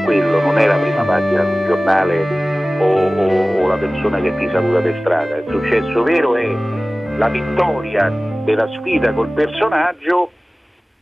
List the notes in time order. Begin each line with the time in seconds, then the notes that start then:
0.06 D3 D4 D5
0.73 E4
1.04 G2 D4
1.36 F#4
1.67 E4
1.99 D3 D4
2.31 F#4
2.63 E4
2.95 G2 D4 A4
3.27 F#4 B4
3.58 D2 D4 C5
3.90 C4 C5
4.21 C4 D5
4.52 A2 C4 C5
4.84 E4
5.16 D4 C5
5.47 D2 B3 A4
5.78 C4
6.09 C4 G4
6.41 A2 G4
6.72 D4
6.77 B4
7.04 D2 C5
7.35 F#4
7.67 E4
7.98 A2 D4
8.29 C4
8.60 C4
8.91 D2 C4
9.23 D4
9.54 E4